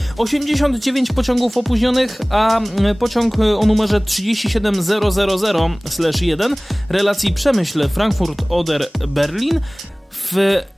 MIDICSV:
0, 0, Header, 1, 2, 480
1, 0, Start_track
1, 0, Tempo, 560748
1, 1899, Time_signature, 4, 2, 24, 8
1, 8467, End_track
2, 0, Start_track
2, 0, Title_t, "Drums"
2, 226, Note_on_c, 9, 82, 76
2, 311, Note_off_c, 9, 82, 0
2, 355, Note_on_c, 9, 82, 49
2, 441, Note_off_c, 9, 82, 0
2, 460, Note_on_c, 9, 36, 111
2, 462, Note_on_c, 9, 82, 41
2, 546, Note_off_c, 9, 36, 0
2, 547, Note_off_c, 9, 82, 0
2, 703, Note_on_c, 9, 82, 71
2, 789, Note_off_c, 9, 82, 0
2, 824, Note_on_c, 9, 82, 49
2, 910, Note_off_c, 9, 82, 0
2, 940, Note_on_c, 9, 36, 113
2, 944, Note_on_c, 9, 82, 42
2, 1026, Note_off_c, 9, 36, 0
2, 1030, Note_off_c, 9, 82, 0
2, 1177, Note_on_c, 9, 82, 70
2, 1262, Note_off_c, 9, 82, 0
2, 1308, Note_on_c, 9, 82, 51
2, 1393, Note_off_c, 9, 82, 0
2, 1420, Note_on_c, 9, 36, 106
2, 1425, Note_on_c, 9, 82, 42
2, 1506, Note_off_c, 9, 36, 0
2, 1510, Note_off_c, 9, 82, 0
2, 1661, Note_on_c, 9, 82, 75
2, 1747, Note_off_c, 9, 82, 0
2, 1785, Note_on_c, 9, 82, 56
2, 1870, Note_off_c, 9, 82, 0
2, 1899, Note_on_c, 9, 36, 110
2, 1901, Note_on_c, 9, 82, 48
2, 1985, Note_off_c, 9, 36, 0
2, 1987, Note_off_c, 9, 82, 0
2, 2138, Note_on_c, 9, 82, 73
2, 2223, Note_off_c, 9, 82, 0
2, 2271, Note_on_c, 9, 82, 51
2, 2357, Note_off_c, 9, 82, 0
2, 2376, Note_on_c, 9, 82, 42
2, 2379, Note_on_c, 9, 36, 109
2, 2461, Note_off_c, 9, 82, 0
2, 2464, Note_off_c, 9, 36, 0
2, 2619, Note_on_c, 9, 82, 64
2, 2705, Note_off_c, 9, 82, 0
2, 2750, Note_on_c, 9, 82, 56
2, 2836, Note_off_c, 9, 82, 0
2, 2858, Note_on_c, 9, 36, 110
2, 2866, Note_on_c, 9, 82, 41
2, 2944, Note_off_c, 9, 36, 0
2, 2952, Note_off_c, 9, 82, 0
2, 3097, Note_on_c, 9, 82, 75
2, 3099, Note_on_c, 9, 36, 54
2, 3182, Note_off_c, 9, 82, 0
2, 3184, Note_off_c, 9, 36, 0
2, 3225, Note_on_c, 9, 82, 46
2, 3310, Note_off_c, 9, 82, 0
2, 3339, Note_on_c, 9, 36, 110
2, 3340, Note_on_c, 9, 82, 39
2, 3425, Note_off_c, 9, 36, 0
2, 3425, Note_off_c, 9, 82, 0
2, 3570, Note_on_c, 9, 82, 76
2, 3655, Note_off_c, 9, 82, 0
2, 3707, Note_on_c, 9, 82, 54
2, 3793, Note_off_c, 9, 82, 0
2, 3819, Note_on_c, 9, 36, 108
2, 3819, Note_on_c, 9, 82, 42
2, 3905, Note_off_c, 9, 36, 0
2, 3905, Note_off_c, 9, 82, 0
2, 4058, Note_on_c, 9, 82, 71
2, 4144, Note_off_c, 9, 82, 0
2, 4185, Note_on_c, 9, 82, 51
2, 4271, Note_off_c, 9, 82, 0
2, 4299, Note_on_c, 9, 36, 105
2, 4303, Note_on_c, 9, 82, 41
2, 4385, Note_off_c, 9, 36, 0
2, 4389, Note_off_c, 9, 82, 0
2, 4532, Note_on_c, 9, 82, 73
2, 4618, Note_off_c, 9, 82, 0
2, 4667, Note_on_c, 9, 82, 57
2, 4753, Note_off_c, 9, 82, 0
2, 4779, Note_on_c, 9, 36, 105
2, 4782, Note_on_c, 9, 82, 40
2, 4865, Note_off_c, 9, 36, 0
2, 4868, Note_off_c, 9, 82, 0
2, 5021, Note_on_c, 9, 82, 77
2, 5106, Note_off_c, 9, 82, 0
2, 5146, Note_on_c, 9, 82, 56
2, 5232, Note_off_c, 9, 82, 0
2, 5259, Note_on_c, 9, 36, 108
2, 5261, Note_on_c, 9, 82, 42
2, 5345, Note_off_c, 9, 36, 0
2, 5346, Note_off_c, 9, 82, 0
2, 5497, Note_on_c, 9, 82, 72
2, 5582, Note_off_c, 9, 82, 0
2, 5625, Note_on_c, 9, 82, 51
2, 5710, Note_off_c, 9, 82, 0
2, 5736, Note_on_c, 9, 82, 44
2, 5739, Note_on_c, 9, 36, 104
2, 5822, Note_off_c, 9, 82, 0
2, 5824, Note_off_c, 9, 36, 0
2, 5981, Note_on_c, 9, 82, 71
2, 6067, Note_off_c, 9, 82, 0
2, 6103, Note_on_c, 9, 82, 51
2, 6189, Note_off_c, 9, 82, 0
2, 6216, Note_on_c, 9, 82, 44
2, 6219, Note_on_c, 9, 36, 102
2, 6302, Note_off_c, 9, 82, 0
2, 6305, Note_off_c, 9, 36, 0
2, 6453, Note_on_c, 9, 82, 78
2, 6538, Note_off_c, 9, 82, 0
2, 6590, Note_on_c, 9, 82, 57
2, 6675, Note_off_c, 9, 82, 0
2, 6699, Note_on_c, 9, 36, 104
2, 6701, Note_on_c, 9, 82, 47
2, 6785, Note_off_c, 9, 36, 0
2, 6787, Note_off_c, 9, 82, 0
2, 6940, Note_on_c, 9, 36, 53
2, 6945, Note_on_c, 9, 82, 83
2, 7025, Note_off_c, 9, 36, 0
2, 7031, Note_off_c, 9, 82, 0
2, 7062, Note_on_c, 9, 82, 53
2, 7148, Note_off_c, 9, 82, 0
2, 7179, Note_on_c, 9, 36, 100
2, 7181, Note_on_c, 9, 82, 48
2, 7265, Note_off_c, 9, 36, 0
2, 7267, Note_off_c, 9, 82, 0
2, 7417, Note_on_c, 9, 82, 74
2, 7502, Note_off_c, 9, 82, 0
2, 7549, Note_on_c, 9, 82, 53
2, 7634, Note_off_c, 9, 82, 0
2, 7660, Note_on_c, 9, 36, 104
2, 7664, Note_on_c, 9, 82, 48
2, 7745, Note_off_c, 9, 36, 0
2, 7749, Note_off_c, 9, 82, 0
2, 7899, Note_on_c, 9, 82, 76
2, 7985, Note_off_c, 9, 82, 0
2, 8031, Note_on_c, 9, 82, 51
2, 8117, Note_off_c, 9, 82, 0
2, 8140, Note_on_c, 9, 36, 100
2, 8140, Note_on_c, 9, 82, 43
2, 8225, Note_off_c, 9, 82, 0
2, 8226, Note_off_c, 9, 36, 0
2, 8381, Note_on_c, 9, 82, 85
2, 8467, Note_off_c, 9, 82, 0
2, 8467, End_track
0, 0, End_of_file